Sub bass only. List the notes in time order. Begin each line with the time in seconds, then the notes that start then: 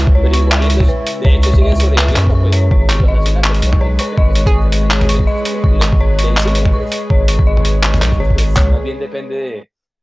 0.07 C#2
1.25 C#2
1.54 C#2
2.17 F#2
2.71 G#1
3.63 B1
4.18 G#1
4.46 G#1
5.64 G#1
5.93 G#1
7.10 G#1
7.39 G#1
8.02 B1
8.20 G#1
8.57 C#2